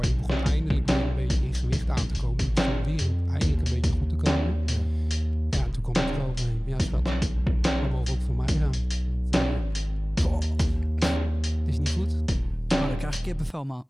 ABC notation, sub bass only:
X:1
M:4/4
L:1/16
Q:"Swing 16ths" 1/4=71
K:Abdor
V:1 name="Sub bass" clef=bass
C,,8- C,,2 A,,,4 F,,2 | E,,8- E,,2 E,,,6 | C,,12- C,, A,,,3 | E,,8- E,,2 E,,,6 |]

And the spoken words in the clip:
En die begon eindelijk weer een beetje in gewicht aan te komen. Die begon weer een- eindelijk een beetje goed te komen. Ja. Ja, en toen kwam ik eroverheen. Ja, schat, we mogen ook voor mij gaan. Want eh, Poh. het is niet goed. Oh, daar krijg ik kippenvel van.